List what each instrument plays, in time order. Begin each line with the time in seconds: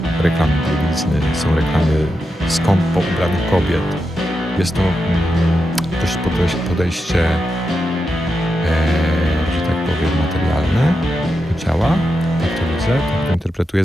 Already playing: tonewheel organ F#3 B3 D#4
0.04 fingered electric bass E2, overdriven electric guitar E3 B3 E4, kick, open hi-hat
0.43 fingered electric bass B1, overdriven electric guitar B2 F#3 B3, kick, open hi-hat
0.63 snare, open hi-hat
1.01 fingered electric bass B1, overdriven electric guitar B2 F#3, open hi-hat
1.21 fingered electric bass E1, overdriven electric guitar E2 B2 E3, tonewheel organ B3 E4 B4, kick, open hi-hat
1.60 fingered electric bass D2, overdriven electric guitar D3 A3 D4, kick, open hi-hat
1.80 fingered electric bass E1, overdriven electric guitar E2 B2, snare, open hi-hat
2.20 muted fingered electric bass stroke, muted overdriven electric guitar stroke, snare, open hi-hat
2.40 fingered electric bass E1, overdriven electric guitar E2 B2 E3, kick, open hi-hat
2.80 open hi-hat
2.99 fingered electric bass A#1, overdriven electric guitar A#2 F3 A#3, snare, open hi-hat
3.38 fingered electric bass A1, overdriven electric guitar A2 E3 A3, kick, open hi-hat
3.56 fingered electric bass G1, overdriven electric guitar G2 D3 G3, tonewheel organ B3 E4, kick, open hi-hat
3.97 fingered electric bass E1, overdriven electric guitar E2 B2, open hi-hat
4.16 fingered electric bass B1, overdriven electric guitar B2 F#3 B3, snare, open hi-hat
4.56 fingered electric bass E1, overdriven electric guitar E2 B2, open hi-hat
4.75 fingered electric bass A1, overdriven electric guitar A2 E3 A3, kick, open hi-hat
5.14 fingered electric bass E1, overdriven electric guitar E2 B2 E3, kick, open hi-hat
5.34 snare, open hi-hat
5.73 fingered electric bass E1, overdriven electric guitar E2 B2, open hi-hat
5.92 fingered electric bass B1, overdriven electric guitar B2 F#3 B3, tonewheel organ B3 D#4 F#4 D#5, kick, open hi-hat
6.32 fingered electric bass A1, overdriven electric guitar A2 E3 A3, kick, open hi-hat
6.52 fingered electric bass B1, overdriven electric guitar B2 F#3, snare, open hi-hat
6.89 muted overdriven electric guitar stroke, muted fingered electric bass stroke, snare, open hi-hat
7.09 fingered electric bass B1, overdriven electric guitar B2 F#3 B3, kick, open hi-hat
7.48 open hi-hat
7.68 fingered electric bass F2, overdriven electric guitar F3 C4 F4, snare, open hi-hat
8.06 fingered electric bass E2, overdriven electric guitar E3 B3 E4, kick, open hi-hat
8.27 fingered electric bass A1, overdriven electric guitar A2 E3 A3, tonewheel organ B3 D#4 F#4 D#5, kick, open hi-hat
8.67 fingered electric bass E2, overdriven electric guitar E3 B3 E4, open hi-hat
8.86 fingered electric bass F2, overdriven electric guitar F3 C4 F4, snare, open hi-hat
9.26 fingered electric bass B1, overdriven electric guitar B2 F#3 B3, kick, open hi-hat
9.46 fingered electric bass F2, overdriven electric guitar F3 C4 F4, kick, open hi-hat
9.85 fingered electric bass B1, overdriven electric guitar B2 F#3 B3, open hi-hat
10.03 fingered electric bass F#2, overdriven electric guitar F#3 C#4 F#4, tonewheel organ C#4 F#4 C#5, snare, open hi-hat
10.44 open hi-hat
10.64 fingered electric bass E1, overdriven electric guitar E2 B2 E3, tonewheel organ B3 E4 B4, kick, open hi-hat
11.03 fingered electric bass D2, overdriven electric guitar D3 A3 D4, kick, open hi-hat
11.23 fingered electric bass E1, overdriven electric guitar E2 B2, snare, open hi-hat
11.62 muted overdriven electric guitar stroke, muted fingered electric bass stroke, snare, open hi-hat
11.81 fingered electric bass E1, overdriven electric guitar E2 B2 E3, kick, open hi-hat
12.21 open hi-hat
12.40 fingered electric bass A#1, overdriven electric guitar A#2 F3 A#3, snare, open hi-hat
12.79 fingered electric bass A1, overdriven electric guitar A2 E3 A3, kick, open hi-hat
12.99 fingered electric bass D2, overdriven electric guitar D3 A3 D4, tonewheel organ B3 E4, kick, open hi-hat